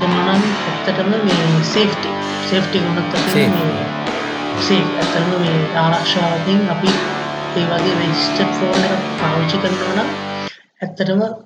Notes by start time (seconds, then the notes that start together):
Already playing: F2 F3
0.11 floor tom
0.34 D1 D2 D3, kick, crash
1.28 snare, open hi-hat
1.74 G1 G2 G3, kick
2.21 open hi-hat
3.13 D1 D2 D3, snare, open hi-hat
4.07 D1 D2 D3, kick, open hi-hat
4.56 snare
5.01 snare, open hi-hat
5.46 G1 G2 G3, kick
5.93 open hi-hat
6.85 D1 D2 D3, snare, open hi-hat
7.78 D1 D2 D3, kick, open hi-hat
8.27 snare
8.72 snare, open hi-hat
9.18 G1 G2 G3, kick
9.65 open hi-hat